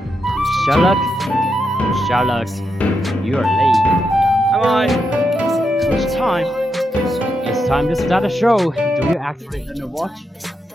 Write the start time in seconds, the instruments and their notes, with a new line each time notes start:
Already playing: cello G2
0.23 ocarina B5
0.37 ocarina D6
0.74 cello G2, ocarina B5, frame drum
1.27 ocarina A5, frame drum
1.52 ocarina B5
1.60 ocarina C6
1.67 ocarina B5
1.74 ocarina C6
1.80 ocarina B5, frame drum
1.92 ocarina C6
2.02 ocarina B5
2.80 frame drum
3.08 frame drum
3.33 frame drum
3.43 ocarina A5
3.85 frame drum
4.10 ocarina G5
4.61 oud B3, ocarina B4
4.83 ocarina C5 D5
4.88 oud C4, frame drum
5.12 oud D4, ocarina D5, frame drum
5.36 oud E4, ocarina E5
5.40 frame drum
5.63 ocarina D5
5.90 oud C4, ocarina C5, frame drum
6.92 oud B3, ocarina B4, frame drum
7.20 oud C4, ocarina C5, frame drum
7.46 oud B3, ocarina C5, frame drum
7.57 ocarina B4
7.98 frame drum
8.76 oud D4, ocarina D5
9.02 oud E4, ocarina E5, frame drum
9.09 oud E4